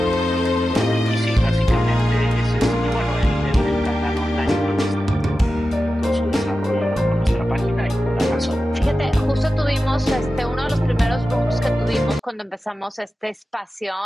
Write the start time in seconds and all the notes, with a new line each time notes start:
Already playing: F2 A3 C4 D#4 F4 A4 C5 F5 A5
0.13 ride
0.45 ride
0.73 A2 A3 C4 D#4 F4 G4, snare, ride
0.78 D#5
1.06 D5, ride
1.36 A1 C5, kick, ride
1.67 A#1 A#2 G#3 A#3 D4 F4 A#4 F5 G#5, kick, ride
1.72 D#4 G#4
1.76 D#4
1.99 ride
2.31 G#4, ride
2.59 A#1 A#2 G#3 A#3 D4 F4 D6, snare, ride
2.64 D4 F4 G#4 A#4
2.92 ride
3.23 D2, kick, ride
3.52 D#2 D#3 G3 A#3 D4 G4 A#4 D5 G5, kick, ride
3.57 A#3 D4 G4
3.85 ride
4.17 ride
4.45 G2 D#3 G3 A#3 D4, snare
4.49 F4
4.79 snare
5.08 D2, floor tom
5.24 floor tom
5.39 D#2 G3 A#3 D#4 G4 A#4 G5, kick, crash
5.71 D5, closed hi-hat
6.03 C5, closed hi-hat
6.33 G2 A#4, snare, closed hi-hat
6.64 C5, closed hi-hat
6.82 D5
6.96 A1 C5, closed hi-hat
7.26 A#1 F3 A#3 D4 F4 A#4 D5, kick, closed hi-hat
7.58 G4, closed hi-hat
7.90 G#4, closed hi-hat
8.06 A#4
8.19 D#2 F3 A#3 C#4 D#4 G4 C5 G5, snare, closed hi-hat
8.51 A#4, closed hi-hat
8.75 A#4
8.82 G1 G#4, kick, closed hi-hat
9.12 G#1 D#3 G#3 C4 D#4 G#4 C5 D#5, kick, closed hi-hat
9.44 closed hi-hat
9.76 closed hi-hat
10.06 F1 D#3 F3 G3 A3 F4 A4, snare, closed hi-hat
10.37 closed hi-hat
10.68 A1, closed hi-hat
10.99 A#1 D3 F3 A#3 D4 F4 A#4 D5 F5, kick, closed hi-hat
11.30 D5, closed hi-hat
11.47 D#5
11.62 D5, closed hi-hat
11.93 D2 C5, snare
12.09 snare